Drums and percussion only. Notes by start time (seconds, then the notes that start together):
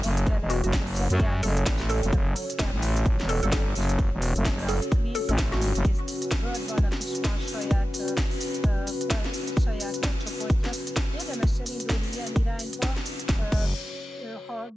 0.03 open hi-hat, shaker
0.17 closed hi-hat, shaker
0.27 kick, closed hi-hat, shaker
0.50 open hi-hat, shaker
0.64 closed hi-hat, shaker
0.73 kick, snare, closed hi-hat, shaker
0.87 open hi-hat
0.96 open hi-hat, shaker
1.10 closed hi-hat, shaker
1.20 kick, closed hi-hat, shaker
1.43 open hi-hat, shaker
1.57 closed hi-hat, shaker
1.66 kick, snare, closed hi-hat, shaker
1.80 snare
1.89 open hi-hat, shaker
2.03 closed hi-hat, shaker
2.13 kick, closed hi-hat, shaker
2.36 open hi-hat, shaker
2.50 closed hi-hat, shaker
2.59 kick, snare, closed hi-hat, shaker
2.82 open hi-hat, shaker
2.96 closed hi-hat, shaker
3.06 kick, closed hi-hat, shaker
3.20 snare
3.29 open hi-hat, shaker
3.43 closed hi-hat, shaker
3.52 kick, snare, closed hi-hat, shaker
3.75 open hi-hat, shaker
3.89 closed hi-hat, shaker
3.99 kick, closed hi-hat, shaker
4.22 open hi-hat, shaker
4.36 closed hi-hat, shaker
4.45 kick, snare, closed hi-hat, shaker
4.59 open hi-hat
4.69 open hi-hat, shaker
4.82 closed hi-hat, shaker
4.92 kick, closed hi-hat, shaker
5.15 open hi-hat, shaker
5.29 closed hi-hat, shaker
5.38 kick, snare, closed hi-hat, shaker
5.52 snare
5.62 open hi-hat, shaker
5.75 closed hi-hat, shaker
5.85 kick, closed hi-hat, shaker
6.08 open hi-hat, shaker
6.22 closed hi-hat, shaker
6.31 kick, snare, closed hi-hat, shaker
6.55 open hi-hat, shaker
6.68 closed hi-hat, shaker
6.78 kick, closed hi-hat, shaker
6.92 snare
7.01 open hi-hat, shaker
7.15 closed hi-hat, shaker
7.24 kick, snare, closed hi-hat, shaker
7.48 open hi-hat, shaker
7.61 closed hi-hat, shaker
7.71 kick, closed hi-hat, shaker
7.94 open hi-hat, shaker
8.08 closed hi-hat, shaker
8.17 kick, snare, closed hi-hat, shaker
8.31 open hi-hat
8.41 open hi-hat, shaker
8.54 closed hi-hat, shaker
8.64 kick, closed hi-hat, shaker
8.87 open hi-hat, shaker
9.01 closed hi-hat, shaker
9.10 kick, snare, closed hi-hat, shaker
9.24 snare
9.34 open hi-hat, shaker
9.47 closed hi-hat, shaker
9.57 kick, closed hi-hat, shaker
9.80 open hi-hat, shaker
9.94 closed hi-hat, shaker
10.03 kick, snare, closed hi-hat, shaker
10.27 open hi-hat, shaker
10.40 closed hi-hat, shaker
10.50 kick, closed hi-hat, shaker
10.64 snare
10.73 open hi-hat, shaker
10.87 closed hi-hat, shaker
10.96 kick, snare, closed hi-hat, shaker
11.20 open hi-hat, shaker
11.33 closed hi-hat, shaker
11.43 kick, closed hi-hat, shaker
11.66 open hi-hat, shaker
11.80 closed hi-hat, shaker
11.89 kick, snare, closed hi-hat, shaker
12.03 open hi-hat
12.13 open hi-hat, shaker
12.27 closed hi-hat, shaker
12.36 kick, closed hi-hat, shaker
12.59 open hi-hat, shaker
12.73 closed hi-hat, shaker
12.82 kick, snare, closed hi-hat, shaker
12.96 snare
13.06 open hi-hat, shaker
13.19 closed hi-hat, shaker
13.29 kick, snare
13.52 kick, crash